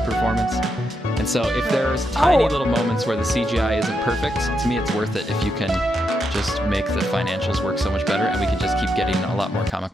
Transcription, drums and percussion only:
0.11 kick loud
0.11 closed hi-hat loud
0.37 closed hi-hat medium
0.51 closed hi-hat medium
0.64 snare loud
0.64 clap loud
0.64 closed hi-hat medium
0.90 closed hi-hat medium
1.17 kick loud
1.17 closed hi-hat loud
1.44 kick medium
1.44 closed hi-hat medium
1.70 snare loud
1.70 clap medium
1.70 closed hi-hat medium
1.97 open hi-hat medium
2.23 kick loud
2.23 closed hi-hat loud
2.50 closed hi-hat medium
2.76 snare loud
2.76 clap loud
2.76 closed hi-hat medium
3.03 closed hi-hat medium
3.30 kick loud
3.30 closed hi-hat medium
3.44 closed hi-hat soft
3.56 kick loud
3.56 closed hi-hat medium
3.82 snare loud
3.82 clap medium
3.82 closed hi-hat medium
4.10 open hi-hat medium
4.24 kick loud
4.36 kick loud
4.36 closed hi-hat loud
4.62 closed hi-hat medium
4.89 snare loud
4.89 clap loud
4.89 closed hi-hat medium
5.15 open hi-hat medium
5.42 kick loud
5.42 closed hi-hat medium
5.68 kick medium
5.68 closed hi-hat medium
5.95 clap medium
6.09 clap medium
6.22 clap loud
6.36 clap loud
6.48 kick loud
6.48 closed hi-hat loud
6.75 closed hi-hat medium
7.01 snare loud
7.01 clap medium
7.01 closed hi-hat loud
7.28 closed hi-hat medium
7.54 kick loud
7.54 closed hi-hat loud
7.81 kick medium
7.81 closed hi-hat medium
8.07 snare loud
8.07 clap medium
8.07 closed hi-hat medium
8.34 open hi-hat medium
8.48 kick medium
8.61 kick loud
8.61 closed hi-hat loud
8.87 closed hi-hat medium
9.14 snare loud
9.14 clap medium
9.14 closed hi-hat medium
9.40 closed hi-hat medium

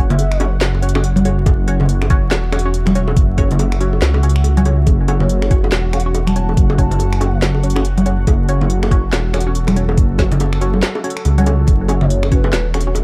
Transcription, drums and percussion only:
0.10 closed hi-hat soft
0.10 low conga loud
0.19 closed hi-hat medium
0.19 high bongo soft
0.32 finger snap medium
0.40 closed hi-hat medium
0.40 high bongo medium
0.61 snare loud
0.61 clap medium
0.61 closed hi-hat medium
0.75 high bongo medium
0.83 closed hi-hat soft
0.89 closed hi-hat medium
0.95 finger snap medium
0.95 high bongo medium
1.04 closed hi-hat medium
1.16 closed hi-hat soft
1.16 high conga loud
1.25 closed hi-hat medium
1.25 high bongo medium
1.46 kick loud
1.46 closed hi-hat medium
1.46 high bongo medium
1.68 closed hi-hat medium
1.80 high bongo medium
1.80 low conga medium
1.89 closed hi-hat medium
2.02 finger snap medium
2.02 high bongo medium
2.10 kick loud
2.10 closed hi-hat medium
2.31 snare loud
2.31 clap medium
2.31 closed hi-hat medium
2.31 high bongo soft
2.52 finger snap medium
2.52 closed hi-hat soft
2.52 high bongo medium
2.59 closed hi-hat medium
2.74 closed hi-hat medium
2.86 finger snap medium
2.86 closed hi-hat soft
2.86 high bongo medium
2.86 high conga loud
2.95 closed hi-hat medium
3.08 high bongo medium
3.17 kick loud
3.17 closed hi-hat medium
3.38 kick medium
3.38 closed hi-hat soft
3.38 high bongo soft
3.51 closed hi-hat soft
3.51 low conga medium
3.59 closed hi-hat medium
3.59 high bongo medium
3.72 finger snap medium
3.81 closed hi-hat medium
3.93 high bongo medium
4.02 snare loud
4.02 clap medium
4.02 closed hi-hat medium
4.14 high bongo medium
4.23 closed hi-hat soft
4.29 closed hi-hat medium
4.36 finger snap medium
4.44 closed hi-hat medium
4.44 high bongo soft
4.57 closed hi-hat soft
4.57 high conga medium
4.65 closed hi-hat medium
4.65 high bongo medium
4.86 kick loud
4.86 closed hi-hat medium
4.86 high bongo soft
5.08 closed hi-hat medium
5.08 high bongo medium
5.20 low conga medium
5.29 closed hi-hat medium
5.42 finger snap medium
5.42 high bongo medium
5.51 kick loud
5.51 closed hi-hat medium
5.64 high bongo medium
5.72 snare loud
5.72 clap medium
5.72 closed hi-hat medium
5.93 finger snap medium
5.93 closed hi-hat soft
5.93 high bongo soft
6.00 closed hi-hat medium
6.15 closed hi-hat medium
6.15 high bongo medium
6.27 finger snap medium
6.27 closed hi-hat soft
6.27 high conga medium
6.36 closed hi-hat medium
6.49 high bongo medium
6.57 kick loud
6.57 closed hi-hat medium
6.70 high bongo medium
6.78 kick medium
6.78 closed hi-hat medium
6.91 closed hi-hat soft
6.91 low conga medium
6.99 closed hi-hat medium
6.99 high bongo medium
7.13 finger snap medium
7.21 closed hi-hat medium
7.21 high bongo medium
7.42 snare loud
7.42 clap medium
7.42 closed hi-hat medium
7.54 high bongo medium
7.63 closed hi-hat soft
7.70 closed hi-hat medium
7.76 finger snap medium
7.76 high bongo medium
7.85 closed hi-hat medium
7.98 closed hi-hat soft
7.98 high conga loud
8.06 closed hi-hat medium
8.06 high bongo medium
8.27 kick loud
8.27 closed hi-hat medium
8.27 high bongo medium
8.49 closed hi-hat medium
8.61 high bongo medium
8.61 low conga medium
8.70 closed hi-hat medium
8.83 finger snap medium
8.83 high bongo medium
8.91 kick loud
8.91 closed hi-hat medium
9.13 snare loud
9.13 clap medium
9.13 closed hi-hat medium
9.13 high bongo medium
9.33 finger snap medium
9.33 closed hi-hat medium
9.33 high bongo medium
9.40 closed hi-hat medium
9.55 closed hi-hat medium
9.67 finger snap medium
9.67 closed hi-hat soft
9.67 high bongo medium
9.67 high conga medium
9.76 closed hi-hat medium
9.89 high bongo medium
9.98 kick loud
9.98 closed hi-hat medium
10.18 kick medium
10.18 snare medium
10.18 closed hi-hat medium
10.18 high bongo medium
10.32 closed hi-hat soft
10.32 low conga medium
10.40 closed hi-hat medium
10.40 high bongo medium
10.53 finger snap medium
10.61 closed hi-hat medium
10.74 high bongo medium
10.74 high conga medium
10.83 snare loud
10.83 clap medium
10.83 closed hi-hat medium
10.95 high bongo medium
11.04 closed hi-hat medium
11.10 closed hi-hat medium
11.17 finger snap medium
11.25 closed hi-hat medium
11.25 high bongo medium
11.38 closed hi-hat soft
11.38 high conga medium
11.46 closed hi-hat medium
11.46 high bongo medium
11.67 kick loud
11.67 closed hi-hat medium
11.67 high bongo soft
11.88 closed hi-hat medium
11.88 high bongo medium
12.01 low conga loud
12.10 closed hi-hat medium
12.23 finger snap medium
12.23 high bongo medium
12.32 kick loud
12.32 closed hi-hat medium
12.44 high bongo medium
12.53 snare loud
12.53 clap medium
12.53 closed hi-hat medium
12.74 finger snap medium
12.74 closed hi-hat medium
12.74 high bongo medium
12.81 closed hi-hat medium
12.95 closed hi-hat medium
12.95 high bongo medium

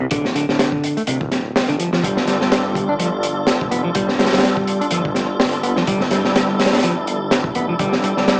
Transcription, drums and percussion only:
0.11 kick loud
0.11 closed hi-hat medium
0.25 snare medium
0.36 closed hi-hat medium
0.49 snare soft
0.59 snare loud
0.59 closed hi-hat medium
0.72 kick medium
0.83 closed hi-hat medium
0.97 closed hi-hat soft
1.07 closed hi-hat medium
1.21 kick medium
1.32 snare medium
1.32 closed hi-hat medium
1.56 snare loud
1.56 open hi-hat medium
1.69 closed hi-hat soft
1.80 closed hi-hat medium
1.93 snare soft
2.04 kick loud
2.04 closed hi-hat loud
2.17 snare soft
2.27 snare soft
2.27 closed hi-hat medium
2.41 snare soft
2.52 snare loud
2.52 closed hi-hat medium
2.75 kick medium
2.75 closed hi-hat medium
3.00 closed hi-hat medium
3.23 closed hi-hat medium
3.47 snare loud
3.47 closed hi-hat medium
3.61 kick loud
3.72 closed hi-hat medium
3.95 kick loud
3.95 closed hi-hat loud
4.09 snare soft
4.19 snare medium
4.19 closed hi-hat medium
4.25 snare medium
4.25 closed hi-hat medium
4.33 snare medium
4.33 closed hi-hat medium
4.38 snare medium
4.38 closed hi-hat medium
4.43 snare loud
4.43 closed hi-hat medium
4.57 kick medium
4.67 closed hi-hat medium
4.81 closed hi-hat soft
4.91 closed hi-hat medium
5.05 kick medium
5.15 snare soft
5.15 closed hi-hat medium
5.40 snare loud
5.40 open hi-hat medium
5.53 closed hi-hat soft
5.63 closed hi-hat medium
5.76 snare soft
5.87 kick loud
5.87 closed hi-hat medium
6.00 snare soft
6.11 snare soft
6.11 closed hi-hat medium
6.25 snare soft
6.35 snare loud
6.35 closed hi-hat medium
6.59 snare medium
6.59 closed hi-hat medium
6.65 snare loud
6.65 closed hi-hat medium
6.73 snare medium
6.73 closed hi-hat medium
6.78 snare medium
6.78 closed hi-hat medium
6.83 closed hi-hat medium
7.07 closed hi-hat medium
7.31 snare loud
7.31 closed hi-hat medium
7.44 kick loud
7.55 closed hi-hat medium
7.79 kick loud
7.79 closed hi-hat medium
7.93 snare medium
8.04 closed hi-hat medium
8.17 snare soft
8.28 snare loud
8.28 closed hi-hat medium

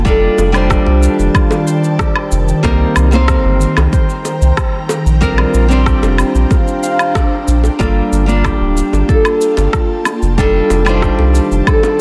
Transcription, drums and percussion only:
0.05 kick loud
0.05 shaker soft
0.38 high bongo medium
0.38 shaker medium
0.54 low woodblock medium
0.54 shaker soft
0.70 kick loud
0.70 cross-stick loud
0.70 shaker soft
0.86 high bongo soft
1.03 shaker medium
1.19 shaker soft
1.35 kick loud
1.35 low woodblock medium
1.35 shaker soft
1.51 high bongo medium
1.51 shaker soft
1.68 shaker medium
1.84 shaker soft
1.99 kick loud
1.99 cross-stick loud
1.99 high bongo medium
1.99 shaker soft
2.16 low woodblock medium
2.32 shaker medium
2.48 shaker soft
2.64 kick loud
2.64 high bongo medium
2.64 shaker soft
2.96 low woodblock medium
2.96 shaker medium
3.12 high bongo soft
3.12 shaker soft
3.28 kick loud
3.28 cross-stick loud
3.28 shaker soft
3.61 shaker medium
3.77 high bongo medium
3.77 low woodblock medium
3.77 shaker soft
3.93 kick loud
3.93 shaker soft
4.10 shaker soft
4.25 high bongo medium
4.25 shaker medium
4.42 shaker soft
4.57 kick loud
4.57 cross-stick loud
4.57 low woodblock medium
4.57 shaker soft
4.89 high bongo medium
4.89 shaker medium
5.07 shaker soft
5.22 kick loud
5.22 shaker soft
5.38 high bongo medium
5.38 low woodblock medium
5.54 shaker medium
5.71 shaker soft
5.86 kick loud
5.86 cross-stick loud
5.86 shaker soft
6.03 high bongo medium
6.03 shaker soft
6.18 low woodblock medium
6.18 shaker medium
6.35 shaker soft
6.51 kick loud
6.51 high bongo medium
6.51 shaker soft
6.68 shaker soft
6.83 shaker medium
6.99 low woodblock medium
6.99 shaker soft
7.15 kick loud
7.15 cross-stick medium
7.15 high bongo medium
7.15 shaker soft
7.48 shaker medium
7.64 high bongo medium
7.64 shaker soft
7.80 kick loud
7.80 high bongo medium
7.80 shaker soft
8.13 shaker medium
8.29 shaker soft
8.44 kick loud
8.44 cross-stick medium
8.44 high bongo medium
8.44 low woodblock medium
8.44 shaker soft
8.77 shaker medium
8.93 high bongo medium
8.93 shaker soft
9.09 kick loud
9.09 shaker soft
9.25 low woodblock medium
9.25 shaker soft
9.41 shaker medium
9.57 high bongo medium
9.57 shaker soft
9.73 kick loud
9.73 cross-stick loud
9.73 shaker soft
10.05 high bongo medium
10.05 low woodblock medium
10.05 shaker medium
10.22 shaker soft
10.38 kick loud
10.38 shaker soft
10.70 high bongo medium
10.70 shaker medium
10.86 low woodblock medium
10.86 shaker soft
11.02 kick loud
11.02 cross-stick medium
11.02 shaker soft
11.19 high bongo medium
11.35 shaker medium
11.52 shaker soft
11.67 kick loud
11.67 low woodblock medium
11.67 shaker soft
11.83 high bongo medium
11.83 shaker soft

